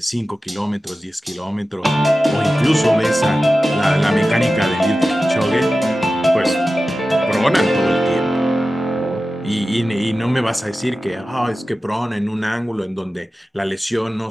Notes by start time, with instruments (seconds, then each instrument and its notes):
0.48 closed hi-hat
0.87 closed hi-hat
1.26 closed hi-hat
1.85 fingered electric bass D2, clean electric guitar D3 F4 A5, kick, closed hi-hat
2.05 clean electric guitar C4 E5, closed hi-hat
2.24 fingered electric bass D2, clean electric guitar F4 C5, snare, closed hi-hat
2.35 clean electric guitar F5
2.44 fingered electric bass D3, clean electric guitar E4 E5, snare, closed hi-hat
2.55 clean electric guitar D5
2.63 fingered electric bass A1, clean electric guitar A2, kick, snare, closed hi-hat
2.74 clean electric guitar A4
2.84 clean electric guitar E4 E5, kick, closed hi-hat
2.94 clean electric guitar D5
3.03 fingered electric bass F2, clean electric guitar F3 C5, closed hi-hat
3.22 fingered electric bass D2, clean electric guitar D3 F4 A5, kick, closed hi-hat
3.43 clean electric guitar C4 E5, kick, closed hi-hat
3.63 fingered electric bass D2, clean electric guitar F4 C5, snare, closed hi-hat
3.72 clean electric guitar F5
3.82 fingered electric bass D3, clean electric guitar E4 E5, snare, closed hi-hat
3.91 clean electric guitar D5
4.01 fingered electric bass A1, clean electric guitar A2, kick, snare, closed hi-hat
4.11 clean electric guitar A4
4.21 clean electric guitar E4 E5, kick, closed hi-hat
4.31 clean electric guitar D5
4.41 fingered electric bass E2, clean electric guitar F3 C5, closed hi-hat
4.60 fingered electric bass F2, clean electric guitar F2 A4 A5, kick, closed hi-hat
4.80 clean electric guitar C4 E5, closed hi-hat
5.01 fingered electric bass F2, clean electric guitar C5, snare, closed hi-hat
5.11 clean electric guitar F5
5.20 fingered electric bass F3, clean electric guitar E4 E5, closed hi-hat
5.31 clean electric guitar D5
5.41 fingered electric bass C2, clean electric guitar C3, kick, snare, closed hi-hat
5.51 clean electric guitar A4
5.62 clean electric guitar E4 E5, kick, closed hi-hat
5.72 clean electric guitar D5
5.82 fingered electric bass A2, clean electric guitar F3 C5, closed hi-hat
6.03 fingered electric bass F2, clean electric guitar F2 A4 A5, kick, closed hi-hat
6.24 clean electric guitar C4 E5, kick, closed hi-hat
6.44 fingered electric bass F2, clean electric guitar C5, snare, closed hi-hat
6.55 clean electric guitar F5
6.66 fingered electric bass F3, clean electric guitar E4 E5, closed hi-hat
6.77 clean electric guitar D5
6.88 fingered electric bass C2, clean electric guitar C3, kick, closed hi-hat
6.99 clean electric guitar A4
7.10 clean electric guitar E4 E5, kick, closed hi-hat
7.23 clean electric guitar D5
7.31 fingered electric bass A2, clean electric guitar F3 C5, closed hi-hat
7.55 fingered electric bass F1, clean electric guitar F2, kick, snare, ride bell
7.59 clean electric guitar A4 C5
7.65 clean electric guitar F3 F5
7.75 clean electric guitar C4
7.95 clean electric guitar A4